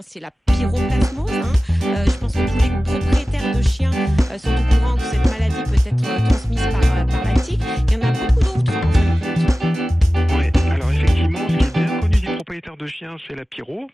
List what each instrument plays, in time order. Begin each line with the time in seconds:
0.48 fingered electric bass E1, clean electric guitar G3 B3 D4 G4, kick, closed hi-hat
0.63 muted clean electric guitar stroke
0.75 clean electric guitar G3 B3 D4 G4, closed hi-hat
0.90 fingered electric bass B1, clean electric guitar G3 B3 D4, closed hi-hat
1.01 muted clean electric guitar stroke, kick, snare
1.16 fingered electric bass G1, muted clean electric guitar stroke
1.27 clean electric guitar G3 B3 D4 G4, closed hi-hat
1.42 fingered electric bass E1, snare, closed hi-hat
1.54 muted clean electric guitar stroke, muted fingered electric bass stroke, kick, closed hi-hat
1.69 fingered electric bass E2, muted clean electric guitar stroke
1.80 clean electric guitar G3 B3 D4 G4, closed hi-hat
1.95 fingered electric bass E1, muted clean electric guitar stroke, closed hi-hat
2.07 muted clean electric guitar stroke, kick, snare
2.21 fingered electric bass G1, muted clean electric guitar stroke
2.33 fingered electric bass E1, clean electric guitar G3 B3 D4 G4, closed hi-hat
2.47 fingered electric bass F#1, clean electric guitar D4 A4, closed hi-hat
2.59 fingered electric bass E1, clean electric guitar G3 B3 D4 G4, kick, closed hi-hat
2.73 muted clean electric guitar stroke
2.86 clean electric guitar G3 B3 D4 G4, closed hi-hat
3.00 fingered electric bass E1, clean electric guitar G3 B3 D4 G4, closed hi-hat
3.12 muted clean electric guitar stroke, kick, snare
3.27 fingered electric bass G1, muted clean electric guitar stroke
3.38 clean electric guitar G3 B3 D4 G4, closed hi-hat
3.54 fingered electric bass B1, closed hi-hat
3.65 muted clean electric guitar stroke, muted fingered electric bass stroke, kick, closed hi-hat
3.79 fingered electric bass E2, muted clean electric guitar stroke
3.91 clean electric guitar G3 B3 D4 G4, closed hi-hat
4.07 fingered electric bass D2, closed hi-hat
4.18 muted clean electric guitar stroke, kick, snare
4.32 muted clean electric guitar stroke
4.44 fingered electric bass B1, clean electric guitar D#3 A3 C4 F#4, closed hi-hat
4.57 clean electric guitar C4 A4, closed hi-hat
4.70 clean electric guitar D#3 A3 C4 F#4, kick, closed hi-hat
4.84 muted clean electric guitar stroke
4.96 clean electric guitar D#3 A3 C4 F#4, closed hi-hat
5.11 fingered electric bass B1, clean electric guitar D#3 A3 C4 F#4, closed hi-hat
5.23 muted clean electric guitar stroke, kick, snare
5.37 fingered electric bass D#2, muted clean electric guitar stroke
5.48 clean electric guitar D#3 A3 C4 F#4, closed hi-hat
5.63 fingered electric bass B1, muted clean electric guitar stroke, snare, closed hi-hat
5.75 muted clean electric guitar stroke, muted fingered electric bass stroke, kick, closed hi-hat
5.90 fingered electric bass B2, muted clean electric guitar stroke
6.03 clean electric guitar D#3 A3 C4 F#4, closed hi-hat
6.16 fingered electric bass A2, clean electric guitar D#3 A3 C4 F#4, closed hi-hat
6.29 muted clean electric guitar stroke, kick, snare
6.43 fingered electric bass A1, muted clean electric guitar stroke, closed hi-hat
6.55 fingered electric bass G1, clean electric guitar D#3 A3 C4 F#4, closed hi-hat
6.68 fingered electric bass A1, clean electric guitar D#3 A3 C4 A4, closed hi-hat
6.81 fingered electric bass B1, clean electric guitar D#3 A3 C4 F#4, kick, closed hi-hat
6.97 muted clean electric guitar stroke
7.08 clean electric guitar D#3 A3 C4 F#4, closed hi-hat
7.22 fingered electric bass A1, clean electric guitar D#3 A3 C4 F#4, closed hi-hat
7.35 muted clean electric guitar stroke, kick, snare
7.48 fingered electric bass A1, muted clean electric guitar stroke
7.60 clean electric guitar D#3 A3 C4 F#4, closed hi-hat
7.76 fingered electric bass B1, muted clean electric guitar stroke, closed hi-hat
7.88 muted clean electric guitar stroke, muted fingered electric bass stroke, kick, closed hi-hat
8.01 fingered electric bass B2, clean electric guitar D#3 A3 C4 F#4
8.13 clean electric guitar D#3 A3 C4 F#4, closed hi-hat
8.27 fingered electric bass B1, muted clean electric guitar stroke, kick, closed hi-hat
8.40 muted clean electric guitar stroke, kick, snare
8.54 fingered electric bass B2, muted clean electric guitar stroke, high tom
8.67 clean electric guitar D#3 A3 C4 F#4, mid tom
8.82 fingered electric bass D#2, clean electric guitar D#3 C4, floor tom
8.94 fingered electric bass E2, clean electric guitar E3 B3 D4 G4, kick, crash
9.09 muted clean electric guitar stroke
9.22 clean electric guitar E3 B3 D4 G4, closed hi-hat
9.36 fingered electric bass E3, closed hi-hat
9.48 muted clean electric guitar stroke, muted fingered electric bass stroke, kick, snare
9.60 clean electric guitar E3 B3 D4 G4, fingered electric bass E3
9.74 clean electric guitar E3 B3 D4 G4, closed hi-hat
9.88 fingered electric bass E2, muted clean electric guitar stroke, closed hi-hat
10.01 fingered electric bass E2, muted clean electric guitar stroke, kick, closed hi-hat
10.14 clean electric guitar E3 B3 D4 G4, closed hi-hat
10.28 fingered electric bass D2, clean electric guitar E3 B3 D4 G4, closed hi-hat
10.43 closed hi-hat
10.54 fingered electric bass E2, clean electric guitar E3 B3 D4 G4, kick, snare
10.69 muted clean electric guitar stroke
10.80 fingered electric bass D2, muted clean electric guitar stroke, open hi-hat
10.94 clean electric guitar E3 B3 D4 A4, closed hi-hat
11.07 fingered electric bass E2, clean electric guitar E3 B3 D4 G4, kick, closed hi-hat
11.22 muted clean electric guitar stroke
11.33 clean electric guitar E3 B3 D4 G4, closed hi-hat
11.48 fingered electric bass E3, clean electric guitar E3 B3 D4 G4, closed hi-hat
11.60 muted clean electric guitar stroke, muted fingered electric bass stroke, kick, snare
11.74 clean electric guitar E3 B3 D4 G4, fingered electric bass E3
11.86 clean electric guitar E3 B3 D4 G4, closed hi-hat
12.01 fingered electric bass E2, closed hi-hat
12.13 muted clean electric guitar stroke, kick, closed hi-hat
12.26 clean electric guitar E3 B3 D4 G4